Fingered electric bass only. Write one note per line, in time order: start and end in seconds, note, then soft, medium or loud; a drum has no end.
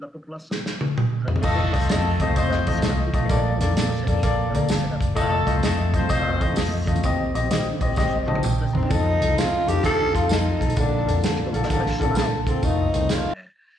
1.44 1.66 F1 loud
1.74 1.86 C2 medium
1.90 2.13 F2 medium
2.20 2.32 C2 medium
2.36 2.59 F1 medium
2.67 2.79 A1 medium
2.83 3.06 C2 medium
3.14 3.26 B1 medium
3.30 3.53 A#1 medium
3.61 3.73 F2 medium
3.77 3.99 A#2 medium
4.08 4.20 F2 medium
4.23 4.46 A#1 medium
4.54 4.66 D2 medium
4.71 4.93 G1 medium
5.01 5.13 F#1 medium
5.17 5.39 F1 loud
5.47 5.59 C2 medium
5.64 5.96 F2 loud
5.94 6.06 C2 medium
6.11 6.33 F1 medium
6.41 6.53 A1 medium
6.58 6.80 F2 medium
6.88 7.00 E2 medium
7.04 7.27 D#2 loud
7.35 7.47 A#1 medium
7.51 7.73 D#3 medium
7.81 7.93 A#1 medium
7.97 8.20 G1 medium
8.28 8.40 A#1 medium
8.44 8.67 A#1 medium
8.74 8.86 D#3 medium
8.91 9.13 F2 medium
9.21 9.33 C2 medium
9.53 muted fingered electric bass stroke soft
9.68 9.80 F2 medium
9.84 10.06 D#2 medium
10.15 10.49 F2 medium
10.61 10.73 B1 medium
10.77 11.00 A#1 medium
11.08 11.20 F2 medium
11.39 muted fingered electric bass stroke soft
11.54 11.66 A#1 medium
11.70 11.93 A1 medium
12.01 12.47 A#1 medium
12.47 12.59 F#1 medium
12.63 12.85 F1 loud
12.95 13.06 C2 medium
13.25 muted fingered electric bass stroke soft